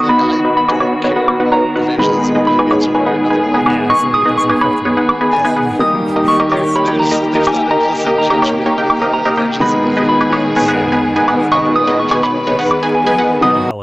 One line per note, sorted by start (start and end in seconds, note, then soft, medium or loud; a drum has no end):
0.00 1.96 D#3 medium
0.00 5.76 D#3 medium
0.00 1.96 F#3 medium
0.00 1.96 B3 medium
0.00 1.97 B3 medium
0.00 1.97 D#4 medium
0.00 1.96 F#4 medium
0.09 0.42 B3 medium
0.09 0.42 D#4 medium
0.09 0.42 F#4 medium
0.09 0.42 B4 medium
0.09 0.42 D#5 medium
0.09 0.56 B5 medium
0.45 0.66 B3 medium
0.45 0.66 D#4 medium
0.45 0.66 F#4 medium
0.45 0.66 B4 medium
0.45 0.66 D#5 medium
0.57 1.55 B5 medium
0.68 0.79 B3 medium
0.68 0.79 D#4 medium
0.68 0.79 F#4 medium
0.68 0.79 B4 medium
0.68 0.79 G#5 loud
0.68 high woodblock medium
0.80 0.93 B3 medium
0.80 0.93 D#4 medium
0.80 0.93 F#4 medium
0.80 0.93 B4 medium
0.80 0.93 C#5 medium
0.80 high woodblock medium
1.04 1.13 B3 medium
1.04 1.13 D#4 medium
1.04 1.13 F#4 medium
1.04 1.13 B4 medium
1.04 1.13 C#5 medium
1.16 1.37 B3 medium
1.16 1.37 D#4 medium
1.16 1.37 F#4 medium
1.16 1.37 B4 medium
1.16 1.37 F#5 medium
1.28 high woodblock medium
1.40 1.49 B3 medium
1.40 1.49 D#4 medium
1.40 1.49 F#4 medium
1.40 1.49 B4 medium
1.40 1.49 F#5 loud
1.52 1.64 B3 medium
1.52 1.64 D#4 medium
1.52 1.64 F#4 medium
1.52 1.64 B4 medium
1.52 1.64 C#5 medium
1.52 1.96 A#5 medium
1.76 1.96 B3 medium
1.76 1.96 D#4 medium
1.76 1.96 F#4 medium
1.76 1.96 B4 medium
1.76 1.96 F#5 medium
1.98 5.77 D#3 medium
1.98 5.77 G#3 medium
1.98 2.32 B3 medium
1.98 5.76 B3 medium
1.98 5.78 B3 medium
1.98 2.32 D#4 medium
1.98 5.78 D#4 medium
1.98 2.32 G#4 medium
1.98 5.77 G#4 medium
1.98 2.32 B4 medium
1.98 2.32 D#5 medium
1.98 2.46 B5 medium
2.35 2.56 B3 medium
2.35 2.56 D#4 medium
2.35 2.56 G#4 medium
2.35 2.56 B4 medium
2.35 2.56 D#5 medium
2.47 2.96 B5 medium
2.59 2.69 B3 medium
2.59 2.69 D#4 medium
2.59 2.69 G#4 medium
2.59 2.69 B4 medium
2.59 2.69 G#5 loud
2.59 high woodblock medium
2.71 2.83 B3 medium
2.71 2.83 D#4 medium
2.71 2.83 G#4 medium
2.71 2.83 B4 medium
2.71 2.83 C#5 medium
2.71 high woodblock medium
2.94 3.04 B3 medium
2.94 3.04 D#4 medium
2.94 3.04 G#4 medium
2.94 3.04 B4 medium
2.94 3.04 C#5 medium
2.94 3.62 G#5 medium
3.06 3.27 B3 medium
3.06 3.27 D#4 medium
3.06 3.27 G#4 medium
3.06 3.27 B4 medium
3.06 3.27 F#5 medium
3.30 3.43 B3 medium
3.30 3.43 D#4 medium
3.30 3.43 G#4 medium
3.30 3.43 B4 medium
3.30 3.43 G#5 medium
3.54 3.63 B3 medium
3.54 3.63 D#4 medium
3.54 3.63 G#4 medium
3.54 3.63 B4 medium
3.54 3.63 G#5 loud
3.66 3.87 B3 medium
3.66 3.87 D#4 medium
3.66 3.87 G#4 medium
3.66 3.87 B4 medium
3.66 3.87 F#5 medium
3.66 high woodblock medium
3.90 4.23 B3 medium
3.90 4.23 D#4 medium
3.90 4.23 G#4 medium
3.90 4.23 B4 medium
3.90 4.23 D#5 medium
3.90 4.14 C#6 loud
4.14 4.38 D#6 loud
4.25 4.46 B3 medium
4.25 4.46 D#4 medium
4.25 4.46 G#4 medium
4.25 4.46 B4 medium
4.25 4.46 D#5 medium
4.37 4.62 C#6 medium
4.49 4.59 B3 medium
4.49 4.59 D#4 medium
4.49 4.59 G#4 medium
4.49 4.60 B4 medium
4.49 4.59 G#5 loud
4.49 high woodblock medium
4.61 4.74 B3 medium
4.61 4.74 D#4 medium
4.61 4.74 G#4 medium
4.61 4.74 B4 medium
4.61 4.74 C#5 medium
4.61 5.35 B5 loud
4.61 high woodblock medium
4.85 4.94 B3 medium
4.85 4.94 D#4 medium
4.85 4.94 G#4 medium
4.85 4.94 B4 medium
4.85 4.94 C#5 medium
4.97 5.18 B3 medium
4.97 5.18 D#4 medium
4.97 5.18 G#4 medium
4.97 5.18 B4 medium
4.97 5.18 F#5 medium
5.09 high woodblock medium
5.21 5.33 B3 medium
5.21 5.33 D#4 medium
5.21 5.33 G#4 medium
5.21 5.33 B4 medium
5.21 5.33 G#5 medium
5.33 5.77 G#5 medium
5.45 5.54 B3 loud
5.45 5.54 D#4 medium
5.45 5.54 G#4 medium
5.45 5.54 B4 medium
5.45 5.54 G#5 loud
5.56 5.77 B3 medium
5.56 5.77 D#4 medium
5.56 5.77 G#4 medium
5.56 5.77 B4 medium
5.56 5.77 F#5 medium
5.79 9.58 D#3 medium
5.79 13.71 D#3 medium
5.79 9.58 G3 medium
5.79 9.57 A#3 medium
5.79 6.13 A#3 medium
5.79 9.59 A#3 medium
5.79 6.13 D#4 medium
5.79 9.59 D#4 medium
5.79 9.57 G4 medium
5.79 6.13 G4 medium
5.79 6.13 A#4 medium
5.79 6.13 D#5 medium
5.79 6.29 D#6 loud
6.16 6.37 A#3 medium
6.16 6.37 D#4 medium
6.16 6.37 G4 medium
6.16 6.37 A#4 medium
6.16 6.37 D#5 medium
6.28 6.77 C#6 medium
6.40 6.50 A#3 medium
6.40 6.50 D#4 medium
6.40 6.50 G4 medium
6.40 6.50 A#4 medium
6.40 6.50 D#5 loud
6.40 high woodblock medium
6.52 6.64 A#3 medium
6.52 6.64 D#4 medium
6.52 6.64 G4 medium
6.52 6.64 A#4 medium
6.52 6.64 C#5 medium
6.52 high woodblock medium
6.75 6.85 A#3 medium
6.75 6.85 D#4 medium
6.75 6.85 G4 medium
6.75 6.85 A#4 medium
6.75 6.85 C#5 medium
6.75 6.98 B5 medium
6.87 7.08 A#3 medium
6.87 7.08 D#4 medium
6.87 7.08 G4 medium
6.87 7.08 A#4 medium
6.87 7.08 G5 medium
6.99 7.48 A#5 medium
7.11 7.24 A#3 medium
7.11 7.24 D#4 medium
7.11 7.24 G4 medium
7.11 7.24 A#4 medium
7.11 7.24 D#5 medium
7.35 7.44 A#3 medium
7.35 7.44 D#4 medium
7.35 7.44 G4 medium
7.35 7.44 A#4 medium
7.35 7.44 D#5 loud
7.47 7.68 A#3 medium
7.47 7.68 D#4 medium
7.47 7.68 G4 medium
7.47 7.68 A#4 medium
7.47 7.68 G5 medium
7.47 7.69 G#5 medium
7.47 high woodblock medium
7.71 8.04 A#3 medium
7.71 8.04 D#4 medium
7.71 8.04 G4 medium
7.71 8.04 A#4 medium
7.71 8.04 D#5 medium
7.71 8.15 A#5 medium
8.06 8.27 A#3 medium
8.06 8.27 D#4 medium
8.06 8.27 G4 medium
8.06 8.27 A#4 medium
8.06 8.27 D#5 medium
8.18 9.12 A#5 medium
8.30 8.40 A#3 medium
8.30 8.40 D#4 medium
8.30 8.40 G4 medium
8.30 8.40 A#4 medium
8.30 8.40 D#5 medium
8.30 high woodblock medium
8.42 8.55 A#3 medium
8.42 8.55 D#4 medium
8.42 8.55 G4 medium
8.42 8.55 A#4 medium
8.42 8.55 C#5 loud
8.42 high woodblock medium
8.66 8.75 A#3 medium
8.66 8.75 D#4 medium
8.66 8.75 G4 medium
8.66 8.75 A#4 medium
8.66 8.75 C#5 medium
8.78 8.99 A#3 medium
8.78 8.99 D#4 medium
8.78 8.99 G4 medium
8.78 8.99 A#4 medium
8.78 8.99 G5 medium
8.90 high woodblock medium
9.02 9.14 A#3 medium
9.02 9.14 D#4 medium
9.02 9.14 G4 medium
9.02 9.14 A#4 medium
9.02 9.14 D#5 medium
9.13 9.63 A#5 medium
9.25 9.35 A#3 medium
9.25 9.35 D#4 medium
9.25 9.35 G4 medium
9.25 9.35 A#4 medium
9.25 9.35 D#5 loud
9.37 9.58 A#3 medium
9.37 9.58 D#4 medium
9.37 9.58 G4 medium
9.37 9.58 A#4 medium
9.37 9.58 G5 medium
9.60 13.39 D#3 medium
9.60 13.39 G#3 medium
9.60 9.94 B3 medium
9.60 13.71 B3 medium
9.60 13.40 B3 medium
9.60 9.94 D#4 medium
9.60 13.40 D#4 medium
9.60 9.94 G#4 medium
9.60 11.50 G#4 medium
9.60 9.94 B4 medium
9.60 9.94 D#5 medium
9.60 10.05 B5 medium
9.97 10.18 B3 medium
9.97 10.18 D#4 medium
9.97 10.18 G#4 medium
9.97 10.18 B4 medium
9.97 10.18 D#5 medium
10.09 10.58 B5 medium
10.21 10.31 B3 medium
10.21 10.31 D#4 medium
10.21 10.31 G#4 medium
10.21 10.31 B4 medium
10.21 10.31 G#5 medium
10.21 high woodblock medium
10.32 10.45 B3 medium
10.32 10.45 D#4 medium
10.32 10.45 G#4 medium
10.32 10.45 B4 medium
10.32 10.45 C#5 loud
10.32 high woodblock medium
10.56 10.65 B3 medium
10.56 10.65 D#4 medium
10.56 10.65 G#4 medium
10.56 10.65 B4 medium
10.56 10.65 C#5 medium
10.56 11.24 G#5 medium
10.68 10.89 B3 medium
10.68 10.89 D#4 medium
10.68 10.89 G#4 medium
10.68 10.89 B4 medium
10.68 10.89 F#5 medium
10.92 11.05 B3 medium
10.92 11.05 D#4 medium
10.92 11.05 G#4 medium
10.92 11.05 B4 medium
10.92 11.05 G#5 medium
11.16 11.25 B3 medium
11.16 11.25 D#4 medium
11.16 11.25 G#4 medium
11.16 11.25 B4 medium
11.16 11.25 G#5 loud
11.28 11.49 B3 medium
11.28 11.49 D#4 medium
11.28 11.49 G#4 medium
11.28 11.49 B4 medium
11.28 11.49 F#5 medium
11.28 high woodblock medium
11.52 11.84 B3 medium
11.52 11.84 D#4 medium
11.52 11.84 G#4 medium
11.52 11.84 B4 medium
11.52 13.40 B4 medium
11.52 11.84 D#5 medium
11.52 11.62 C#6 loud
11.76 12.00 D#6 medium
11.87 12.08 B3 medium
11.87 12.08 D#4 medium
11.87 12.08 G#4 medium
11.87 12.08 B4 medium
11.87 12.08 D#5 medium
11.99 12.22 C#6 medium
12.11 12.21 B3 medium
12.11 12.21 D#4 medium
12.11 12.21 G#4 medium
12.11 12.21 B4 medium
12.11 12.21 G#5 loud
12.11 high woodblock medium
12.23 12.36 B3 medium
12.23 12.36 D#4 medium
12.23 12.36 G#4 medium
12.23 12.36 B4 medium
12.23 12.36 C#5 medium
12.23 12.97 B5 loud
12.23 high woodblock medium
12.47 12.56 B3 medium
12.47 12.56 D#4 medium
12.47 12.56 G#4 medium
12.47 12.56 B4 medium
12.47 12.56 C#5 medium
12.59 12.80 B3 medium
12.59 12.80 D#4 medium
12.59 12.80 G#4 medium
12.59 12.80 B4 medium
12.59 12.80 F#5 medium
12.71 high woodblock medium
12.83 12.95 B3 medium
12.83 12.95 D#4 medium
12.83 12.95 G#4 medium
12.83 12.95 B4 medium
12.83 12.95 G#5 medium
12.95 13.39 G#5 medium
13.06 13.15 B3 medium
13.06 13.15 D#4 medium
13.06 13.15 G#4 medium
13.06 13.15 B4 medium
13.06 13.15 G#5 loud
13.18 13.39 B3 medium
13.18 13.39 D#4 medium
13.18 13.39 G#4 medium
13.18 13.39 B4 medium
13.18 13.39 F#5 medium
13.41 13.71 D#3 medium
13.41 13.71 F#3 medium
13.41 13.71 B3 medium
13.41 13.71 D#4 medium
13.41 13.71 F#4 medium
13.41 13.71 B4 medium
13.41 13.71 D#5 medium
13.41 13.71 D#6 loud